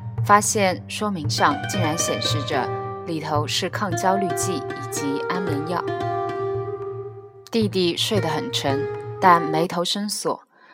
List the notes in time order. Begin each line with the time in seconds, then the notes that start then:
Already playing: G2 A#5
0.18 darbuka dum
0.44 darbuka tek
0.72 darbuka ka
0.98 darbuka ka
1.24 darbuka dum
1.38 G5
1.51 F#5
1.63 G5
1.74 D#5
1.78 darbuka dum
1.84 D5
1.99 D#5
2.04 D5, darbuka tek
2.25 C5
2.30 darbuka dum
2.53 G4, darbuka tek
2.71 darbuka ka
2.85 darbuka ka
3.10 darbuka ka
3.23 darbuka ka
3.35 darbuka dum
3.63 darbuka ka
3.89 F4, darbuka dum
4.16 darbuka tek
4.30 G4
4.42 darbuka dum
4.69 G4, darbuka tek
4.96 A#4, darbuka ka
5.35 G#4
5.47 G4, darbuka dum
5.87 F4
6.00 G4, darbuka dum
6.28 G4, darbuka tek
6.55 darbuka dum
6.82 darbuka tek
7.10 darbuka ka
7.36 darbuka ka
7.61 darbuka dum
7.89 darbuka ka
8.15 A#4, darbuka dum
8.41 darbuka tek
8.68 G#4, darbuka dum
8.94 darbuka tek
9.21 G4, darbuka ka
9.43 G#4, darbuka ka
9.49 G4
9.61 darbuka ka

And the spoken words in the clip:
发现说明上竟然显示着里头是抗焦虑剂以及安眠药。弟弟睡得很沉，但眉头深锁。